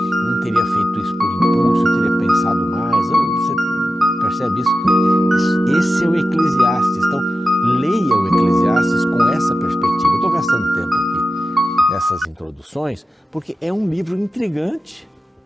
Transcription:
Already playing: tine electric piano F#3 A#3 D#4 F#4 A#4
0.12 synth bell F6
0.56 synth bell D#6
1.20 synth bell C#6
1.39 tine electric piano F3 A#3 C#4 F4, synth bell C#6
1.45 tine electric piano A#4
1.86 synth bell F6
2.29 synth bell D#6
2.93 synth bell C#6
3.14 synth bell C#6
3.58 synth bell F6
4.01 synth bell D#6
4.66 synth bell C#6
4.85 tine electric piano F#3 A#3 D#4, synth bell D#6
4.89 tine electric piano F#4 A#4
5.31 synth bell F#6
5.73 synth bell F6
6.39 synth bell D#6
6.59 synth bell D#6
7.03 synth bell F6
7.46 synth bell D#6
8.11 synth bell C#6
8.30 tine electric piano F3 A#3 C#4 F4, synth bell C#6
8.35 tine electric piano A#4
8.76 synth bell F6
9.20 synth bell D#6
9.83 synth bell C#6
10.05 synth bell C#6
10.48 synth bell F6
10.92 synth bell D#6
11.57 synth bell C#6
11.78 synth bell D#6
12.22 synth bell F#6

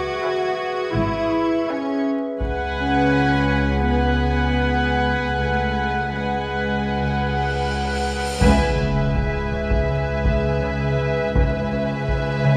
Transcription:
Already playing: cello section F#4, glass harmonica G#4 B4 E5, violin section C#6 D6 G#6
0.12 violin section D#6
0.24 viola section B4 E5, violin section G#5
0.95 double bass section G#1, cello section E4
1.69 cello section C#4, viola section B4 E5, violin section G#5
2.40 double bass section C#2, glass harmonica G#4 B4 F#5, viola section B4 F#5, violin section G#5, taiko
2.78 cello section C#4
3.88 cello section B3, viola section B4 F#5, violin section G#5
5.38 double bass section C#2, cello section A3, glass harmonica G#4 B4 F#5, cymbal swell
6.15 cello section G#3, viola section B4 F#5, violin section G#5
8.41 double bass section C#2, cello section C#2, harp C#3, timpani C#3, glass harmonica G#4 B4 E5, viola section B4, violin section E5 G#5, taiko, sub drop
8.78 harp C#4
9.15 harp C#3, taiko
9.52 harp C#3
9.70 taiko
9.90 harp C#3
10.25 harp C#3, taiko
10.62 harp C#3
11.00 harp C#3
11.35 double bass section C#2, cello section C#2, harp C#3, glass harmonica G#4 B4 E5, viola section B4, violin section E5 G#5, taiko
11.73 harp C#4
12.08 harp C#3, taiko
12.44 harp C#3

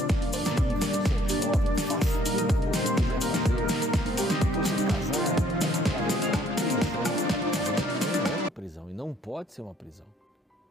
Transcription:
Already playing: supersaw synth D4 D5, riser
0.09 ambient pad A#2 D3 G3 D4 G4, analog polysynth G3 A#3 D4 A#4 F5, synth pluck D4, kick, snare, closed hi-hat, cabasa
0.22 synth pluck D4, open hi-hat
0.33 analog synth bass G1, supersaw synth D4 D5, synth pluck C5, open hi-hat, cabasa
0.45 analog synth bass G1, analog polysynth G3 A#3 D4 A#4 D5, synth pluck D4, snare, closed hi-hat, cabasa
0.57 synth pluck D4, kick, closed hi-hat, cabasa
0.70 synth pluck D4, closed hi-hat
0.81 analog synth bass G1, synth pluck A#4, snare, open hi-hat, cabasa
0.93 analog synth bass F1, synth pluck D4, closed hi-hat, cabasa
1.05 synth pluck D4, kick, snare, closed hi-hat, cabasa
1.18 synth pluck D4, closed hi-hat
1.29 analog synth bass G1, supersaw synth D4 D5, synth pluck G4, open hi-hat, cabasa
1.42 analog synth bass G1, synth pluck D4, closed hi-hat, cabasa
1.53 synth pluck D4, kick, closed hi-hat, cabasa
1.66 closed hi-hat
1.77 analog synth bass G1, synth pluck D4, snare, open hi-hat, cabasa
1.90 analog synth bass G1, synth pluck D4, closed hi-hat, cabasa
2.01 ambient pad D#3 G3 D#4 G4, analog polysynth G3 A#3 D#4 A#4 D#5, supersaw synth A#3 A#4, synth pluck A#4, kick, snare, closed hi-hat, cabasa
2.14 synth pluck D#4, closed hi-hat
2.25 synth pluck D#4, open hi-hat, cabasa
2.38 analog synth bass D#1, analog polysynth G3 A#3 D#4 A#4 D#5, closed hi-hat, cabasa
2.49 synth pluck D#4, kick, closed hi-hat, cabasa
2.62 synth pluck D#4, closed hi-hat
2.73 analog synth bass D#1, supersaw synth C4 C5, synth pluck G4, snare, open hi-hat, cabasa
2.86 synth pluck D#4, closed hi-hat, cabasa
2.97 synth pluck D#4, kick, snare, closed hi-hat, cabasa
3.10 synth pluck A#4, closed hi-hat
3.21 analog synth bass D#2, supersaw synth A#3 A#4, synth pluck D#4, open hi-hat, cabasa
3.34 analog synth bass D#2, synth pluck D#4, snare, closed hi-hat, cabasa
3.45 kick, closed hi-hat, cabasa
3.58 synth pluck D#4, closed hi-hat
3.69 synth pluck D#4, snare, open hi-hat, cabasa
3.82 synth pluck A#4, closed hi-hat, cabasa
3.93 ambient pad G#2 C3 C4 D#4, analog polysynth G#3 C4 D#4 C5 F5, synth pluck D#4, kick, snare, closed hi-hat, cabasa
4.06 synth pluck D#4, open hi-hat
4.17 analog synth bass G#1, supersaw synth G3 G4, synth pluck A#4, open hi-hat, cabasa
4.30 analog synth bass G#1, analog polysynth C4 D#4 C5 D#5, synth pluck D#4, snare, closed hi-hat, cabasa
4.41 synth pluck D#4, kick, closed hi-hat, cabasa
4.54 synth pluck D#4, closed hi-hat
4.65 analog synth bass G#1, synth pluck G#4, snare, open hi-hat, cabasa
4.78 synth pluck D#4, closed hi-hat, cabasa
4.89 synth pluck D#4, kick, snare, closed hi-hat, cabasa
5.02 synth pluck D#4, closed hi-hat
5.13 analog synth bass G#1, supersaw synth F3 F4, synth pluck A#4, open hi-hat, cabasa
5.26 analog synth bass G#1, synth pluck D#4, closed hi-hat, cabasa
5.37 synth pluck D#4, kick, closed hi-hat, cabasa
5.50 closed hi-hat
5.61 analog synth bass G#1, synth pluck D#4, snare, open hi-hat, cabasa
5.74 analog synth bass D#2, synth pluck D#4, closed hi-hat, cabasa
5.85 ambient pad F3 G#3 F4, supersaw synth G#3 G#4, analog polysynth G#3 D#4 F4 C5 F5, synth pluck C5, kick, snare, closed hi-hat, cabasa
5.98 synth pluck F4, closed hi-hat
6.09 synth pluck F4, snare, open hi-hat, cabasa
6.22 analog polysynth G#3 C4 F4 C5 F5, closed hi-hat, cabasa
6.33 synth pluck F4, kick, snare, closed hi-hat, cabasa, high woodblock
6.46 synth pluck F4, closed hi-hat
6.57 analog synth bass F1, supersaw synth A#3 A#4, synth pluck A#4, snare, open hi-hat, cabasa
6.70 analog synth bass F1, synth pluck F4, closed hi-hat, cabasa
6.81 synth pluck F4, kick, snare, closed hi-hat, cabasa
6.94 synth pluck C5, closed hi-hat
7.05 analog synth bass F2, supersaw synth D4 D5, synth pluck F4, snare, open hi-hat, cabasa, high woodblock
7.18 analog synth bass F2, synth pluck F4, closed hi-hat, cabasa
7.29 kick, snare, closed hi-hat, cabasa
7.42 synth pluck F4, closed hi-hat
7.53 analog synth bass F1, synth pluck F4, snare, open hi-hat, cabasa
7.65 analog synth bass F1, synth pluck C5, closed hi-hat, cabasa
7.77 ambient pad A#2 D3 G3 D4 G4, analog polysynth G3 A#3 D4 A#4 F5, synth pluck D4, kick, snare, closed hi-hat, cabasa
7.90 synth pluck D4, open hi-hat
8.01 analog synth bass G1, supersaw synth D4 D5, synth pluck C5, snare, open hi-hat, cabasa
8.14 analog synth bass G1, analog polysynth G3 A#3 D4 A#4 D5, synth pluck D4, closed hi-hat, cabasa
8.25 synth pluck D4, kick, snare, closed hi-hat, cabasa, high woodblock
8.38 synth pluck D4, closed hi-hat

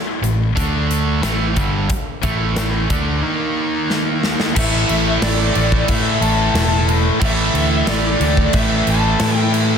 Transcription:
0.21 fingered electric bass A1, distorted electric guitar A2 E3, closed hi-hat
0.55 fingered electric bass D2, distorted electric guitar D3 A3 D4, kick, closed hi-hat
0.91 closed hi-hat
1.21 fingered electric bass A1, distorted electric guitar A2 E3 A3, snare, closed hi-hat
1.55 fingered electric bass G1, distorted electric guitar G2 D3 G3, kick, closed hi-hat
1.89 muted distorted electric guitar stroke, muted overdriven electric guitar stroke, kick, closed hi-hat
2.22 fingered electric bass A1, distorted electric guitar A2 E3 A3, kick, closed hi-hat
2.56 snare, closed hi-hat
2.89 fingered electric bass D2, distorted electric guitar D3 A3 D4, kick, closed hi-hat
3.23 distorted electric guitar D#3 A#3 D#4
3.90 snare
4.23 snare
4.40 snare
4.54 fingered electric bass A1, distorted electric guitar A2 E3 A3, kick, crash
4.59 lead electric guitar E5
4.89 fingered electric bass A1, crash
5.22 fingered electric bass A1, lead electric guitar D5, snare, crash
5.54 fingered electric bass A1, distorted electric guitar A2 E3 A3, crash
5.72 kick
5.88 fingered electric bass A2, overdriven electric guitar A2 E3, lead electric guitar E5, kick, crash
5.92 overdriven electric guitar A3
6.21 fingered electric bass A1, lead electric guitar A5, crash
6.54 fingered electric bass E1, snare, crash
6.89 crash
7.20 fingered electric bass A1, distorted electric guitar A2 E3 A3, kick, crash
7.25 lead electric guitar E5
7.54 fingered electric bass D2, crash
7.87 fingered electric bass A1, lead electric guitar D5, snare, crash
8.19 fingered electric bass D2, distorted electric guitar A2 E3 A3, crash
8.37 kick
8.53 fingered electric bass A1, overdriven electric guitar A2 E3 A3, lead electric guitar E5, kick, crash
8.87 fingered electric bass A1, lead electric guitar A5, crash
9.20 fingered electric bass A2, snare, crash
9.36 lead electric guitar G5
9.54 crash

